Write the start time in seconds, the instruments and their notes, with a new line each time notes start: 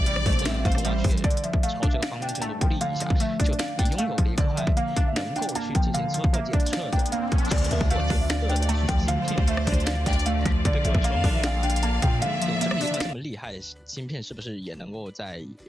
Already playing: 808-style bass A1, synth pluck C3 E3, string section E3 A3 G4 C5, violin section D5
0.06 synth pluck G3, grand piano D5, closed hi-hat
0.16 808-style bass A#1, cross-stick
0.26 808-style bass A1, synth pluck A3, grand piano C5, kick, closed hi-hat, open hi-hat
0.32 closed hi-hat
0.39 closed hi-hat
0.45 synth pluck C4, grand piano E5, finger snap, snare, closed hi-hat
0.65 808-style bass A1, synth pluck A3, violin section C5, grand piano F5, kick, closed hi-hat
0.72 cross-stick, closed hi-hat
0.78 closed hi-hat
0.84 synth pluck G3, grand piano E5, closed hi-hat
1.04 808-style bass A1, synth pluck E3, kick, closed hi-hat, open hi-hat
1.11 closed hi-hat
1.17 closed hi-hat
1.24 synth pluck D3, grand piano D5, kick, closed hi-hat
1.30 closed hi-hat
1.37 closed hi-hat
1.43 synth pluck F3, grand piano E5, closed hi-hat
1.53 kick
1.63 synth pluck A3, grand piano F5, closed hi-hat
1.82 synth pluck D4, kick, closed hi-hat
1.93 grand piano E5
2.02 synth pluck D5, grand piano F5, finger snap, snare, closed hi-hat
2.22 synth pluck D4, grand piano G5, closed hi-hat
2.29 closed hi-hat
2.35 closed hi-hat
2.42 synth pluck A3, grand piano A5, closed hi-hat
2.61 synth pluck F3, grand piano G5, kick, closed hi-hat
2.81 synth pluck D3, grand piano F5, closed hi-hat
3.00 synth pluck F3, closed hi-hat
3.10 kick
3.20 synth pluck A3, grand piano E5, closed hi-hat
3.39 synth pluck D4, grand piano D5, kick, closed hi-hat
3.46 closed hi-hat
3.53 closed hi-hat
3.59 synth pluck D5, grand piano F5, finger snap, snare, closed hi-hat
3.78 synth pluck D4, grand piano G5, kick, closed hi-hat
3.85 closed hi-hat
3.92 closed hi-hat
3.98 synth pluck A3, grand piano F5, closed hi-hat
4.18 synth pluck F3, kick, closed hi-hat
4.38 synth pluck D3, grand piano D5, kick, closed hi-hat
4.57 synth pluck F3, grand piano E5, closed hi-hat
4.67 kick
4.77 synth pluck A#3, grand piano F5, closed hi-hat
4.96 synth pluck D4, kick, closed hi-hat
5.07 grand piano E5
5.16 synth pluck D5, grand piano F5, finger snap, snare, closed hi-hat
5.36 synth pluck D4, grand piano G5, closed hi-hat
5.42 closed hi-hat
5.49 closed hi-hat
5.55 synth pluck A#3, grand piano A5, closed hi-hat
5.75 synth pluck F3, grand piano G5, kick, closed hi-hat
5.94 synth pluck D3, grand piano F5, closed hi-hat, riser
6.14 synth pluck F3, closed hi-hat
6.24 kick
6.33 synth pluck A#3, grand piano E5, closed hi-hat
6.53 synth pluck D4, grand piano D5, kick, closed hi-hat
6.60 closed hi-hat
6.66 closed hi-hat
6.72 synth pluck D5, grand piano F5, finger snap, snare, closed hi-hat
6.93 synth pluck D4, grand piano G5, kick, closed hi-hat
6.99 closed hi-hat
7.06 closed hi-hat
7.12 synth pluck A#3, grand piano F5, closed hi-hat
7.32 synth pluck F3, kick, closed hi-hat
7.38 closed hi-hat
7.45 closed hi-hat
7.51 808-style bass D2, synth pluck D3, string section D3 A3 F4 D5, grand piano D5, kick, closed hi-hat, crash
7.58 closed hi-hat
7.64 closed hi-hat
7.71 808-style bass D2, synth pluck F3, grand piano E5, closed hi-hat
7.81 808-style bass D2, kick
7.91 synth pluck A3, violin section D5, grand piano F5, closed hi-hat
8.10 808-style bass D2, synth pluck D4, kick, open hi-hat
8.20 grand piano E5
8.30 synth pluck D5, violin section D5, grand piano F5, finger snap, snare, closed hi-hat
8.49 synth pluck D4, grand piano G5, closed hi-hat
8.56 closed hi-hat
8.62 closed hi-hat
8.69 synth pluck A3, grand piano A5, closed hi-hat
8.88 808-style bass D2, synth pluck F3, grand piano G5, kick, closed hi-hat
9.08 synth pluck D3, violin section C5, grand piano F5, closed hi-hat
9.27 synth pluck F3, closed hi-hat
9.38 808-style bass D2, kick
9.48 synth pluck A3, grand piano E5, closed hi-hat
9.57 cross-stick
9.67 808-style bass D2, synth pluck D4, grand piano D5, kick, closed hi-hat, open hi-hat
9.74 closed hi-hat
9.80 closed hi-hat
9.86 synth pluck D5, grand piano F5, finger snap, snare, closed hi-hat
10.06 808-style bass D2, synth pluck D4, violin section D5, grand piano G5, kick, closed hi-hat
10.13 closed hi-hat
10.19 closed hi-hat
10.26 synth pluck A3, grand piano F5, closed hi-hat
10.45 808-style bass D2, synth pluck F3, kick, closed hi-hat
10.65 808-style bass A#1, synth pluck D3, string section A#3, grand piano D5, kick, closed hi-hat
10.85 808-style bass A#1, synth pluck F3, grand piano E5, closed hi-hat
10.95 808-style bass A#1, kick
11.04 synth pluck A#3, grand piano F5, violin section F5, closed hi-hat
11.14 808-style bass F2
11.24 808-style bass A#1, synth pluck D4, kick, open hi-hat
11.34 grand piano E5
11.43 synth pluck D5, violin section F5, grand piano F5, finger snap, snare, closed hi-hat
11.63 synth pluck D4, grand piano G5, closed hi-hat
11.70 closed hi-hat
11.76 closed hi-hat
11.83 synth pluck A#3, grand piano A5, closed hi-hat
12.02 808-style bass A#2, synth pluck F3, grand piano G5, kick, closed hi-hat
12.22 synth pluck D3, violin section E5, grand piano F5, closed hi-hat
12.41 synth pluck F3, closed hi-hat
12.61 synth pluck A#3, grand piano E5, closed hi-hat
12.71 cross-stick
12.80 synth pluck D4, grand piano D5, closed hi-hat, open hi-hat
12.87 closed hi-hat
12.94 closed hi-hat
13.00 synth pluck D5, grand piano F5, finger snap, snare, closed hi-hat